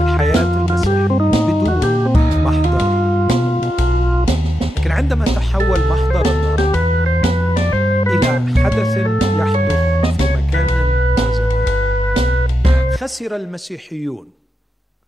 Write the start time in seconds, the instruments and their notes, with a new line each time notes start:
Already playing: tonewheel organ D#2 F4
0.20 tonewheel organ A4
0.34 tonewheel organ F2 F4, kick, snare, hi-hat pedal, ride
0.68 tonewheel organ F4, ride
0.83 tonewheel organ G2 G4, kick, ride
1.10 tonewheel organ C4
1.20 tonewheel organ D#4
1.32 tonewheel organ A2, kick, snare, hi-hat pedal, ride
1.48 tonewheel organ G2
1.65 tonewheel organ E2 F#4, ride
1.82 tonewheel organ A#2 G4, kick, ride
2.05 tonewheel organ C4
2.15 tonewheel organ D#4, kick, crash
2.30 tonewheel organ D#2, hi-hat pedal
2.64 tonewheel organ F4, ride
2.79 tonewheel organ G2, kick, ride
3.29 tonewheel organ B2, kick, snare, hi-hat pedal, ride
3.62 tonewheel organ B2, ride
3.78 tonewheel organ B1, kick, ride
4.27 tonewheel organ D#2, kick, snare, hi-hat pedal, ride
4.44 snare
4.60 tonewheel organ D#2, snare
4.77 tonewheel organ D2, kick, ride
5.26 tonewheel organ A#1, kick, snare, hi-hat pedal, ride
5.60 tonewheel organ A4, ride
5.75 tonewheel organ C2, kick, ride
6.10 tonewheel organ C5
6.21 tonewheel organ D2 G#4, kick, snare, hi-hat pedal, ride
6.25 tonewheel organ A4
6.41 snare
6.58 tonewheel organ G4, snare, ride
6.74 tonewheel organ E2 B4, kick, ride
7.06 tonewheel organ C5
7.23 tonewheel organ F2 B4, kick, snare, hi-hat pedal, ride
7.56 tonewheel organ D5, snare, ride
7.72 tonewheel organ G2 C5, kick
8.06 tonewheel organ B4
8.22 tonewheel organ B2 C5, kick, snare, hi-hat pedal, ride
8.55 tonewheel organ C#5, kick, ride
8.71 tonewheel organ A2, kick, ride
9.05 tonewheel organ A4
9.21 tonewheel organ G2, kick, snare, hi-hat pedal, ride
9.54 tonewheel organ C#5, ride
9.70 tonewheel organ E2, kick, ride
10.03 tonewheel organ D#5, snare
10.19 tonewheel organ C#2 C#5, kick, snare, hi-hat pedal, ride
10.52 tonewheel organ B4, ride
10.68 tonewheel organ B1, kick, ride
11.17 tonewheel organ A1, kick, snare, hi-hat pedal, ride
11.50 ride
11.66 tonewheel organ G1, kick, ride
12.16 tonewheel organ B1, kick, snare, hi-hat pedal, ride
12.49 ride
12.64 tonewheel organ C2 C5, kick, snare, crash